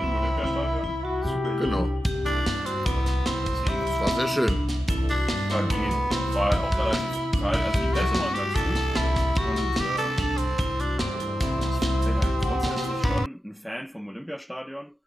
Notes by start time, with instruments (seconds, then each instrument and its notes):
Already playing: tenor saxophone E4
0.02 upright bass C2, vibraphone C4, flugelhorn C4
0.43 upright bass C2, vibraphone E4
0.63 flugelhorn E4
0.83 upright bass C2, vibraphone E4
1.04 flugelhorn F#4, vibraphone F#4
1.22 upright bass C3, flugelhorn G4
1.45 vibraphone E4
1.65 upright bass C2, vibraphone D4
2.05 upright bass C2, vibraphone G4, kick, closed hi-hat, shaker
2.25 tonewheel organ E3 A3 D4 G4, tenor saxophone D4, vibraphone E4, closed hi-hat, shaker
2.46 upright bass G2, snare, closed hi-hat
2.66 tenor saxophone C4, vibraphone F#4, closed hi-hat
2.86 upright bass C2, tonewheel organ E3 A3 D4 G4, tenor saxophone B3, vibraphone E4, kick, closed hi-hat, shaker
3.06 snare, closed hi-hat
3.26 upright bass C2, tenor saxophone C4, vibraphone E4, snare, closed hi-hat
3.46 kick, closed hi-hat
3.67 upright bass C2, tenor saxophone E4, vibraphone G4, kick, closed hi-hat
3.87 vibraphone E4, closed hi-hat
4.07 upright bass C3, snare, closed hi-hat
4.28 vibraphone C4, closed hi-hat, shaker
4.48 upright bass C2, vibraphone D4, kick, closed hi-hat, shaker
4.69 snare, closed hi-hat
4.88 upright bass C2, tonewheel organ E3 A3 D4 A4, vibraphone E4, kick, closed hi-hat, shaker
5.09 tenor saxophone D4, vibraphone F#4, closed hi-hat
5.29 upright bass G2, snare, closed hi-hat
5.50 tonewheel organ E3 A3 D4 F#4, tenor saxophone C4, vibraphone E4, snare, closed hi-hat
5.70 upright bass C2, vibraphone A3, tenor saxophone B3, kick, closed hi-hat, shaker
5.91 closed hi-hat
6.10 upright bass C2, tenor saxophone C4, vibraphone E4, snare, closed hi-hat
6.32 closed hi-hat, shaker
6.51 upright bass C2, tenor saxophone E4, vibraphone E4, kick, closed hi-hat
6.72 vibraphone F#4, kick, closed hi-hat
6.92 upright bass C3, snare, closed hi-hat
7.13 vibraphone E4, closed hi-hat, shaker
7.33 upright bass C2, vibraphone D4, kick, closed hi-hat, shaker
7.53 tenor saxophone E4, kick, closed hi-hat
7.74 upright bass C2, vibraphone G4, kick, closed hi-hat, shaker
7.93 tonewheel organ E3 A3 D4 G4, vibraphone E4, tenor saxophone F#4, snare, closed hi-hat, shaker
8.15 upright bass G2, snare, closed hi-hat
8.34 vibraphone F#4, tenor saxophone G4, closed hi-hat
8.55 upright bass C2, tonewheel organ E3 A3 D4 G4, vibraphone E4, tenor saxophone A4, kick, closed hi-hat, shaker
8.75 snare, closed hi-hat
8.95 upright bass C2, tenor saxophone E4, vibraphone E4, snare, closed hi-hat
9.16 kick, snare, closed hi-hat, shaker
9.35 upright bass C2, tenor saxophone F#4, vibraphone G4, kick, closed hi-hat
9.56 vibraphone E4, snare, closed hi-hat
9.76 upright bass C3, tenor saxophone G4, snare, closed hi-hat
9.97 vibraphone C4, tenor saxophone A4, closed hi-hat, shaker
10.18 upright bass C2, vibraphone D4, kick, snare, closed hi-hat, shaker
10.38 tenor saxophone C4, closed hi-hat
10.58 upright bass C2, vibraphone E4, kick, closed hi-hat, shaker
10.80 tenor saxophone D4, vibraphone F#4, closed hi-hat, shaker
10.98 upright bass G2, tonewheel organ E3 A3 D4 G4, tenor saxophone C4, snare, closed hi-hat
11.20 vibraphone E4, closed hi-hat, shaker
11.40 upright bass C2, tonewheel organ E3 A3 D4 G4, vibraphone C4, flugelhorn E4, kick, snare, closed hi-hat, shaker
11.61 snare, closed hi-hat
11.81 upright bass C2, flugelhorn E4, vibraphone E4, snare, closed hi-hat
12.02 closed hi-hat, shaker
12.22 upright bass C2, vibraphone E4, flugelhorn G4, kick, closed hi-hat
12.43 vibraphone F#5, kick, closed hi-hat
12.63 upright bass C3, snare
12.77 snare
12.83 vibraphone E4, shaker
13.03 upright bass A1, tenor saxophone B3, vibraphone D4, kick, mid tom, shaker
13.18 mid tom